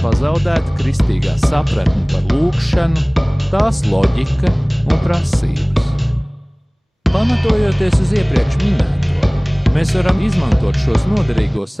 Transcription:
0.12 F1, kick
0.35 G1, closed hi-hat
0.56 F1, kick, cross-stick
0.78 G1, closed hi-hat
0.99 A1, kick
1.22 closed hi-hat
1.43 C2, kick, cross-stick
1.67 closed hi-hat
1.86 F1, kick
2.09 G1, closed hi-hat
2.29 A1, kick, cross-stick
2.52 A#1, closed hi-hat
2.73 C2, kick
2.96 closed hi-hat
3.16 G1, kick, cross-stick
3.40 closed hi-hat
3.59 C2, kick
3.82 A1, closed hi-hat
4.03 A#1, kick, cross-stick
4.26 C2, closed hi-hat
4.47 A1, kick
4.70 closed hi-hat
4.90 F1, kick, cross-stick
5.13 closed hi-hat
5.33 A#1, kick
5.56 G1, closed hi-hat
5.76 A1, kick, cross-stick
5.98 A#1, closed hi-hat
7.06 F1, kick, crash
7.29 ride
7.49 G1, kick, cross-stick
7.72 ride
7.93 A1, kick
8.16 ride
8.36 C2, kick, cross-stick
8.60 ride
8.79 F1, kick
9.02 ride
9.23 G1, kick, cross-stick
9.46 ride
9.66 A1, kick
9.88 ride
10.09 G1, kick, cross-stick
10.32 ride
10.52 C2, kick
10.74 ride
10.95 A1, kick, cross-stick
11.17 ride
11.38 A#1, kick

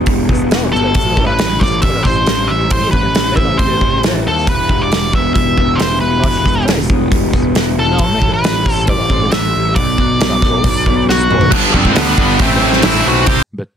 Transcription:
Already playing: E3 B3
0.06 E1 G3, kick, open hi-hat
0.29 E1 B3, kick
0.51 E1 E3, snare, open hi-hat
0.72 G1 G3 A4
0.95 A1 A2, kick, open hi-hat
1.17 A1 E3, kick
1.27 B4
1.39 A1 G3, snare, open hi-hat
1.60 A1 C4 D5, kick, snare
1.82 A1 G3 E5, kick, open hi-hat
2.04 A1 C4 C5, kick
2.27 A1 E3, snare, open hi-hat
2.48 A1 G3 E5
2.70 A1 A2 C5, kick, open hi-hat
2.91 A1 E3 B4, kick
3.15 A1 G3, snare, open hi-hat
3.36 A1 C4 E5, kick
3.58 A1 G3 C5, kick, open hi-hat
3.81 A1 C4, kick
4.03 A1 E3, snare, open hi-hat
4.26 D#2 G3 A4
4.47 E1 E3 B4, kick, open hi-hat
4.69 E1 G3, kick
4.82 D5
4.92 E1 G3, snare, open hi-hat
5.13 E1 B3 E5, kick
5.34 E1 G3 E5, kick, open hi-hat
5.57 E1 B3, kick
5.76 E3 C5, open hi-hat
5.80 E1, snare
6.00 E1 G3 B4
6.24 E1 E3, kick, open hi-hat
6.46 E1 G3, kick
6.68 E1 G3, snare, open hi-hat
6.90 E1 B3, kick
7.11 E1 G3, kick, open hi-hat
7.33 E1 B3, kick
7.55 E1 E3, snare, open hi-hat
7.78 E1 G3 A4
7.99 A1 A2, kick, open hi-hat
8.22 A1 E3, kick
8.34 B4
8.44 A1 G3, snare, open hi-hat
8.66 A1 C4, kick
8.87 A1 G3 D5, kick, open hi-hat
9.10 A1 C4, kick
9.32 A1 E3 E5, snare, open hi-hat
9.55 A1 G3
9.76 B1 B2 D5, kick, open hi-hat
9.98 B1 F#3, kick
10.19 B1 F#3, snare, open hi-hat
10.41 B1 B3, kick, snare
10.63 B1 F#3, kick, open hi-hat
10.86 B1 B3, kick
11.08 B1 B2 F#4 F#5, snare
11.30 B1 F#3, mid tom
11.41 floor tom
11.51 G1 G2 D3 G3 B3 D4 G4 B4 D5 B5, kick, crash
11.73 G1 G3 B3 C4 D4 C5, kick
11.85 kick
11.95 D2 D3 G3 B3 D4 B4, snare, open hi-hat
12.17 G1 G3 B3 D4, kick
12.39 A1 A2 E3 A3 C4 A4 C5 E5 C6, kick, open hi-hat
12.44 E4
12.62 A1 A3 C4 E4
12.73 snare
12.82 A1 E3 A3 C4 E4 E5, snare, open hi-hat
12.87 E4
13.06 B1 A3 C4 E4 F#4 F#5
13.26 C2 C3 G3 C4 G4 E5 G5, kick, open hi-hat
13.31 E4

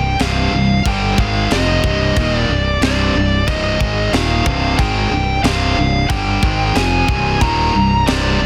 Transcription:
Already playing: C1 C2 G2 G5
0.19 C1 C2 G2 C3 F5, snare, crash
0.52 C1 C2 G2
0.86 G1 G2 D3 G3 G5, kick, crash
1.18 G#1 G#2 D#3 G#3 F5, kick
1.51 F1 F2 C3 F3 D#5, snare, crash
1.84 C1 C2 G2 C3, kick
2.16 D#1 D#2 A#2 D#3, kick, crash
2.35 D5
2.49 C1 C2 G2
2.81 C1 C2 G2 C3 D5, snare, crash
3.15 C1 C2 G2
3.47 C1 C2 G2 C3 D#5, kick, crash
3.81 G#1 G#2 D#3 G#3, kick
4.13 D#1 D#2 A#2 D#3 F5, snare, crash
4.46 C1 C2 G2 C3, kick
4.78 G#1 G#2 D#3 G#3 G5, kick, crash
5.11 C1 C2 G2
5.43 C1 C2 G2 C3 F5, snare, crash
5.77 C1 C2 G2
6.10 G1 G2 D3 G3 G5, kick, crash
6.43 G#1 G#2 D#3 G#3, kick
6.75 F1 F2 C3 F3 G#5, snare, crash
7.08 C1 C2 G2 C3, kick
7.41 D#1 D#2 A#2 D#3 A#5, kick, crash
7.75 C1 C2 G2
8.07 C1 C2 G2 C3 D5, snare, crash
8.40 C2 G2

